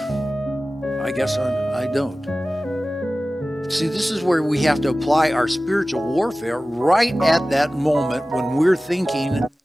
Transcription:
Already playing: grand piano C#3 A#3 C#4, clarinet E5
0.09 grand piano C#2, clarinet D#5
0.46 grand piano C#4
0.82 grand piano G#3, clarinet C#5
1.18 grand piano G#2, clarinet D#5
1.55 grand piano G#3
1.91 grand piano C#4
2.26 grand piano F#2, clarinet C#5
2.45 clarinet D#5
2.64 grand piano C#4, clarinet B4
2.84 clarinet C#5
3.02 grand piano A3, clarinet B4
3.40 grand piano C#3, clarinet A4
3.79 grand piano A3
4.19 grand piano C#4, clarinet G#4
4.56 grand piano C#2 G#3 B3 C#4 D#4
4.62 clarinet E4
5.93 grand piano G#4 C#5 E5 G#5
6.80 grand piano B4 E5 G#5 B5
7.08 grand piano C#2 G#3
7.14 grand piano B3 C#4
7.20 grand piano E4 C#5 F#5 A#5 C#6
7.95 grand piano B4 E5 G#5 B5
8.31 grand piano A#4 D#5 F#5 A#5
9.05 grand piano G#4 C#5 E5 G#5
9.30 grand piano B1 A3
9.36 grand piano B3 C#4
9.42 grand piano D#4 F#4 B4 D#5 F#5

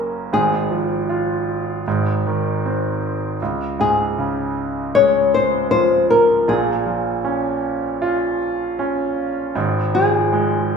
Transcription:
Already playing: grand piano F#1 F#2 A#3 C#4, nylon-string guitar A#4
0.33 grand piano G#1 G#2, nylon-string guitar G#4
0.71 grand piano F3
1.09 grand piano F4
1.87 grand piano G#1 G#2
2.27 grand piano D#3
2.65 grand piano C4
3.42 grand piano C#2
3.79 grand piano G#2, nylon-string guitar G#4
4.18 grand piano C#3
4.95 grand piano G#3, nylon-string guitar C#5
5.34 nylon-string guitar C5
5.71 grand piano F3, nylon-string guitar C5
6.10 nylon-string guitar A#4
6.48 grand piano A#1 A#2, nylon-string guitar G#4
6.86 grand piano F3
7.24 grand piano C#4
8.02 grand piano F4
8.79 grand piano C#4
9.55 grand piano G#1 G#2
9.94 grand piano F3, nylon-string guitar G#4
10.33 grand piano G#3

